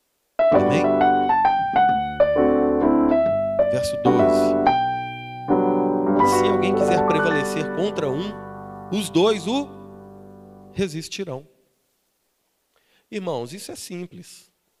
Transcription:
0, 0, Header, 1, 3, 480
1, 0, Start_track
1, 0, Key_signature, 1, "major"
1, 0, Tempo, 457317
1, 548, Time_signature, 3, 2, 24, 8
1, 3910, Tempo, 477327
1, 5350, Tempo, 516796
1, 6310, Tempo, 537634
1, 11821, End_track
2, 0, Start_track
2, 0, Title_t, "Grand piano"
2, 0, Program_c, 0, 0
2, 410, Note_on_c, 0, 76, 77
2, 536, Note_on_c, 0, 50, 56
2, 554, Note_on_c, 0, 55, 54
2, 559, Note_on_c, 0, 59, 53
2, 560, Note_on_c, 0, 66, 57
2, 565, Note_off_c, 0, 76, 0
2, 579, Note_on_c, 0, 74, 74
2, 858, Note_off_c, 0, 74, 0
2, 883, Note_on_c, 0, 76, 70
2, 1041, Note_off_c, 0, 76, 0
2, 1058, Note_on_c, 0, 78, 83
2, 1274, Note_off_c, 0, 50, 0
2, 1283, Note_off_c, 0, 55, 0
2, 1285, Note_off_c, 0, 59, 0
2, 1286, Note_off_c, 0, 66, 0
2, 1337, Note_off_c, 0, 78, 0
2, 1356, Note_on_c, 0, 81, 77
2, 1502, Note_off_c, 0, 81, 0
2, 1520, Note_on_c, 0, 79, 78
2, 1839, Note_off_c, 0, 79, 0
2, 1845, Note_on_c, 0, 78, 81
2, 2309, Note_on_c, 0, 74, 77
2, 2328, Note_off_c, 0, 78, 0
2, 2469, Note_on_c, 0, 50, 52
2, 2476, Note_on_c, 0, 57, 49
2, 2484, Note_on_c, 0, 66, 57
2, 2485, Note_on_c, 0, 60, 48
2, 2932, Note_off_c, 0, 50, 0
2, 2935, Note_off_c, 0, 57, 0
2, 2939, Note_off_c, 0, 66, 0
2, 2940, Note_off_c, 0, 60, 0
2, 2948, Note_on_c, 0, 50, 57
2, 2955, Note_on_c, 0, 57, 54
2, 2962, Note_on_c, 0, 60, 55
2, 2966, Note_on_c, 0, 64, 63
2, 3225, Note_off_c, 0, 74, 0
2, 3233, Note_off_c, 0, 50, 0
2, 3236, Note_off_c, 0, 57, 0
2, 3240, Note_off_c, 0, 60, 0
2, 3241, Note_off_c, 0, 64, 0
2, 3266, Note_on_c, 0, 76, 77
2, 3761, Note_off_c, 0, 76, 0
2, 3767, Note_on_c, 0, 74, 61
2, 4197, Note_off_c, 0, 74, 0
2, 4235, Note_on_c, 0, 50, 60
2, 4236, Note_on_c, 0, 55, 52
2, 4242, Note_on_c, 0, 59, 57
2, 4250, Note_on_c, 0, 66, 64
2, 4380, Note_on_c, 0, 76, 75
2, 4825, Note_off_c, 0, 76, 0
2, 4834, Note_off_c, 0, 50, 0
2, 4834, Note_off_c, 0, 55, 0
2, 4837, Note_off_c, 0, 59, 0
2, 4841, Note_off_c, 0, 66, 0
2, 4855, Note_on_c, 0, 79, 89
2, 5650, Note_on_c, 0, 50, 56
2, 5664, Note_on_c, 0, 55, 49
2, 5666, Note_on_c, 0, 59, 50
2, 5675, Note_on_c, 0, 54, 60
2, 6103, Note_off_c, 0, 79, 0
2, 6193, Note_on_c, 0, 43, 60
2, 6258, Note_off_c, 0, 55, 0
2, 6272, Note_on_c, 0, 55, 51
2, 6273, Note_off_c, 0, 50, 0
2, 6281, Note_off_c, 0, 59, 0
2, 6285, Note_off_c, 0, 54, 0
2, 6317, Note_on_c, 0, 83, 67
2, 6349, Note_on_c, 0, 59, 52
2, 6426, Note_on_c, 0, 66, 65
2, 6795, Note_on_c, 0, 69, 39
2, 6857, Note_on_c, 0, 74, 39
2, 6928, Note_on_c, 0, 78, 38
2, 7007, Note_on_c, 0, 81, 35
2, 7101, Note_on_c, 0, 86, 34
2, 7199, Note_on_c, 0, 90, 33
2, 7306, Note_on_c, 0, 93, 31
2, 10248, Note_off_c, 0, 43, 0
2, 10324, Note_off_c, 0, 55, 0
2, 10333, Note_off_c, 0, 83, 0
2, 10400, Note_off_c, 0, 59, 0
2, 10477, Note_off_c, 0, 66, 0
2, 10498, Note_off_c, 0, 69, 0
2, 10529, Note_off_c, 0, 74, 0
2, 10565, Note_off_c, 0, 78, 0
2, 10604, Note_off_c, 0, 81, 0
2, 10652, Note_off_c, 0, 86, 0
2, 10701, Note_off_c, 0, 90, 0
2, 10754, Note_off_c, 0, 93, 0
2, 11821, End_track
3, 0, Start_track
3, 0, Title_t, "Upright bass"
3, 0, Program_c, 1, 32
3, 545, Note_on_c, 1, 31, 78
3, 1623, Note_off_c, 1, 31, 0
3, 1664, Note_on_c, 1, 35, 46
3, 1814, Note_off_c, 1, 35, 0
3, 1819, Note_on_c, 1, 37, 57
3, 1971, Note_off_c, 1, 37, 0
3, 1981, Note_on_c, 1, 38, 81
3, 3383, Note_off_c, 1, 38, 0
3, 3419, Note_on_c, 1, 31, 75
3, 4335, Note_off_c, 1, 31, 0
3, 4374, Note_on_c, 1, 30, 72
3, 4822, Note_off_c, 1, 30, 0
3, 4846, Note_on_c, 1, 35, 75
3, 6268, Note_off_c, 1, 35, 0
3, 6310, Note_on_c, 1, 31, 83
3, 10325, Note_off_c, 1, 31, 0
3, 11821, End_track
0, 0, End_of_file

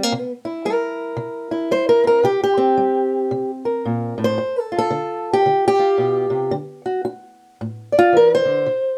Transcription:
0, 0, Header, 1, 2, 480
1, 0, Start_track
1, 0, Tempo, 535714
1, 99, Time_signature, 4, 2, 24, 8
1, 8040, End_track
2, 0, Start_track
2, 0, Title_t, "Steel-string acoustic guitar"
2, 0, Program_c, 0, 25
2, 0, Note_on_c, 0, 60, 93
2, 29, Note_on_c, 0, 58, 44
2, 111, Note_off_c, 0, 58, 0
2, 111, Note_on_c, 0, 48, 78
2, 281, Note_off_c, 0, 60, 0
2, 403, Note_on_c, 0, 64, 50
2, 547, Note_off_c, 0, 48, 0
2, 585, Note_on_c, 0, 55, 64
2, 589, Note_on_c, 0, 70, 89
2, 1023, Note_off_c, 0, 55, 0
2, 1045, Note_on_c, 0, 48, 72
2, 1345, Note_off_c, 0, 64, 0
2, 1356, Note_on_c, 0, 64, 49
2, 1492, Note_off_c, 0, 48, 0
2, 1534, Note_on_c, 0, 55, 65
2, 1536, Note_off_c, 0, 70, 0
2, 1539, Note_on_c, 0, 72, 94
2, 1689, Note_off_c, 0, 72, 0
2, 1693, Note_on_c, 0, 70, 93
2, 1824, Note_on_c, 0, 60, 46
2, 1847, Note_off_c, 0, 70, 0
2, 1857, Note_on_c, 0, 70, 85
2, 1977, Note_off_c, 0, 55, 0
2, 1992, Note_off_c, 0, 60, 0
2, 1997, Note_off_c, 0, 64, 0
2, 2003, Note_on_c, 0, 48, 81
2, 2013, Note_on_c, 0, 67, 96
2, 2017, Note_off_c, 0, 70, 0
2, 2171, Note_off_c, 0, 67, 0
2, 2182, Note_on_c, 0, 67, 100
2, 2307, Note_on_c, 0, 60, 52
2, 2451, Note_off_c, 0, 48, 0
2, 2486, Note_on_c, 0, 55, 66
2, 2932, Note_off_c, 0, 55, 0
2, 2967, Note_on_c, 0, 48, 63
2, 3138, Note_off_c, 0, 67, 0
2, 3273, Note_on_c, 0, 70, 46
2, 3413, Note_off_c, 0, 48, 0
2, 3453, Note_on_c, 0, 46, 57
2, 3740, Note_off_c, 0, 46, 0
2, 3743, Note_on_c, 0, 45, 56
2, 3778, Note_off_c, 0, 70, 0
2, 3801, Note_on_c, 0, 72, 98
2, 3912, Note_off_c, 0, 60, 0
2, 3923, Note_on_c, 0, 43, 72
2, 3933, Note_off_c, 0, 45, 0
2, 4118, Note_off_c, 0, 72, 0
2, 4118, Note_on_c, 0, 69, 105
2, 4228, Note_on_c, 0, 65, 46
2, 4266, Note_off_c, 0, 69, 0
2, 4287, Note_on_c, 0, 69, 107
2, 4371, Note_off_c, 0, 43, 0
2, 4395, Note_on_c, 0, 50, 68
2, 4751, Note_off_c, 0, 69, 0
2, 4780, Note_on_c, 0, 67, 100
2, 4847, Note_off_c, 0, 50, 0
2, 4891, Note_on_c, 0, 50, 69
2, 5077, Note_off_c, 0, 67, 0
2, 5086, Note_on_c, 0, 67, 110
2, 5179, Note_off_c, 0, 65, 0
2, 5189, Note_on_c, 0, 65, 50
2, 5335, Note_off_c, 0, 50, 0
2, 5358, Note_on_c, 0, 47, 59
2, 5643, Note_off_c, 0, 47, 0
2, 5646, Note_on_c, 0, 48, 51
2, 5834, Note_off_c, 0, 65, 0
2, 5836, Note_on_c, 0, 50, 80
2, 5845, Note_off_c, 0, 48, 0
2, 5871, Note_off_c, 0, 67, 0
2, 6144, Note_on_c, 0, 66, 49
2, 6288, Note_off_c, 0, 50, 0
2, 6304, Note_off_c, 0, 66, 0
2, 6315, Note_on_c, 0, 66, 65
2, 6768, Note_off_c, 0, 66, 0
2, 6819, Note_on_c, 0, 45, 66
2, 7100, Note_on_c, 0, 74, 49
2, 7156, Note_on_c, 0, 65, 111
2, 7260, Note_off_c, 0, 45, 0
2, 7282, Note_on_c, 0, 52, 59
2, 7306, Note_off_c, 0, 65, 0
2, 7317, Note_on_c, 0, 70, 97
2, 7467, Note_off_c, 0, 70, 0
2, 7478, Note_on_c, 0, 72, 116
2, 7570, Note_off_c, 0, 52, 0
2, 7573, Note_on_c, 0, 50, 52
2, 7751, Note_off_c, 0, 74, 0
2, 7763, Note_on_c, 0, 48, 76
2, 7770, Note_off_c, 0, 50, 0
2, 8040, Note_off_c, 0, 48, 0
2, 8040, Note_off_c, 0, 72, 0
2, 8040, End_track
0, 0, End_of_file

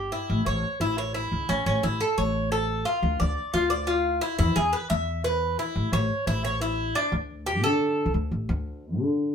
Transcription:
0, 0, Header, 1, 3, 480
1, 0, Start_track
1, 0, Key_signature, -1, "minor"
1, 0, Tempo, 341491
1, 412, Time_signature, 4, 2, 24, 8
1, 13138, End_track
2, 0, Start_track
2, 0, Title_t, "Cuban tres"
2, 0, Program_c, 0, 25
2, 0, Note_on_c, 0, 67, 74
2, 155, Note_off_c, 0, 67, 0
2, 170, Note_on_c, 0, 64, 69
2, 637, Note_off_c, 0, 64, 0
2, 652, Note_on_c, 0, 73, 70
2, 1118, Note_off_c, 0, 73, 0
2, 1136, Note_on_c, 0, 64, 76
2, 1367, Note_off_c, 0, 64, 0
2, 1380, Note_on_c, 0, 73, 68
2, 1604, Note_off_c, 0, 73, 0
2, 1609, Note_on_c, 0, 64, 72
2, 2077, Note_off_c, 0, 64, 0
2, 2094, Note_on_c, 0, 61, 79
2, 2322, Note_off_c, 0, 61, 0
2, 2339, Note_on_c, 0, 61, 75
2, 2569, Note_off_c, 0, 61, 0
2, 2578, Note_on_c, 0, 64, 76
2, 2808, Note_off_c, 0, 64, 0
2, 2820, Note_on_c, 0, 69, 70
2, 3049, Note_off_c, 0, 69, 0
2, 3061, Note_on_c, 0, 73, 75
2, 3523, Note_off_c, 0, 73, 0
2, 3539, Note_on_c, 0, 69, 71
2, 4002, Note_off_c, 0, 69, 0
2, 4010, Note_on_c, 0, 65, 72
2, 4478, Note_off_c, 0, 65, 0
2, 4493, Note_on_c, 0, 74, 70
2, 4959, Note_off_c, 0, 74, 0
2, 4971, Note_on_c, 0, 65, 79
2, 5201, Note_on_c, 0, 74, 69
2, 5205, Note_off_c, 0, 65, 0
2, 5440, Note_off_c, 0, 74, 0
2, 5441, Note_on_c, 0, 65, 77
2, 5913, Note_off_c, 0, 65, 0
2, 5924, Note_on_c, 0, 64, 85
2, 6148, Note_off_c, 0, 64, 0
2, 6164, Note_on_c, 0, 64, 81
2, 6402, Note_off_c, 0, 64, 0
2, 6406, Note_on_c, 0, 68, 81
2, 6642, Note_off_c, 0, 68, 0
2, 6646, Note_on_c, 0, 71, 72
2, 6879, Note_off_c, 0, 71, 0
2, 6884, Note_on_c, 0, 76, 83
2, 7354, Note_off_c, 0, 76, 0
2, 7370, Note_on_c, 0, 71, 77
2, 7837, Note_off_c, 0, 71, 0
2, 7858, Note_on_c, 0, 64, 72
2, 8321, Note_off_c, 0, 64, 0
2, 8336, Note_on_c, 0, 73, 81
2, 8800, Note_off_c, 0, 73, 0
2, 8818, Note_on_c, 0, 64, 80
2, 9048, Note_off_c, 0, 64, 0
2, 9059, Note_on_c, 0, 73, 78
2, 9289, Note_off_c, 0, 73, 0
2, 9297, Note_on_c, 0, 64, 78
2, 9761, Note_off_c, 0, 64, 0
2, 9774, Note_on_c, 0, 62, 86
2, 10006, Note_off_c, 0, 62, 0
2, 10492, Note_on_c, 0, 67, 78
2, 10726, Note_off_c, 0, 67, 0
2, 10733, Note_on_c, 0, 69, 78
2, 11404, Note_off_c, 0, 69, 0
2, 13138, End_track
3, 0, Start_track
3, 0, Title_t, "Upright bass"
3, 0, Program_c, 1, 32
3, 417, Note_on_c, 1, 33, 99
3, 643, Note_off_c, 1, 33, 0
3, 650, Note_on_c, 1, 33, 88
3, 879, Note_off_c, 1, 33, 0
3, 1129, Note_on_c, 1, 33, 83
3, 1815, Note_off_c, 1, 33, 0
3, 1852, Note_on_c, 1, 37, 82
3, 2068, Note_off_c, 1, 37, 0
3, 2093, Note_on_c, 1, 33, 75
3, 2309, Note_off_c, 1, 33, 0
3, 2338, Note_on_c, 1, 33, 89
3, 2564, Note_off_c, 1, 33, 0
3, 2583, Note_on_c, 1, 33, 84
3, 2806, Note_off_c, 1, 33, 0
3, 3063, Note_on_c, 1, 33, 89
3, 3970, Note_off_c, 1, 33, 0
3, 4253, Note_on_c, 1, 38, 94
3, 4481, Note_off_c, 1, 38, 0
3, 4507, Note_on_c, 1, 38, 92
3, 4729, Note_off_c, 1, 38, 0
3, 4973, Note_on_c, 1, 38, 80
3, 5885, Note_off_c, 1, 38, 0
3, 6170, Note_on_c, 1, 40, 97
3, 6400, Note_off_c, 1, 40, 0
3, 6411, Note_on_c, 1, 40, 97
3, 6640, Note_off_c, 1, 40, 0
3, 6895, Note_on_c, 1, 40, 85
3, 7806, Note_off_c, 1, 40, 0
3, 8091, Note_on_c, 1, 33, 97
3, 8320, Note_off_c, 1, 33, 0
3, 8327, Note_on_c, 1, 33, 89
3, 8558, Note_off_c, 1, 33, 0
3, 8815, Note_on_c, 1, 33, 86
3, 9726, Note_off_c, 1, 33, 0
3, 10008, Note_on_c, 1, 38, 97
3, 10728, Note_off_c, 1, 38, 0
3, 10728, Note_on_c, 1, 50, 78
3, 11301, Note_off_c, 1, 50, 0
3, 11325, Note_on_c, 1, 36, 79
3, 11435, Note_off_c, 1, 36, 0
3, 11443, Note_on_c, 1, 38, 85
3, 11677, Note_off_c, 1, 38, 0
3, 11688, Note_on_c, 1, 33, 78
3, 11919, Note_off_c, 1, 33, 0
3, 11933, Note_on_c, 1, 38, 102
3, 12650, Note_off_c, 1, 38, 0
3, 12650, Note_on_c, 1, 50, 80
3, 13138, Note_off_c, 1, 50, 0
3, 13138, End_track
0, 0, End_of_file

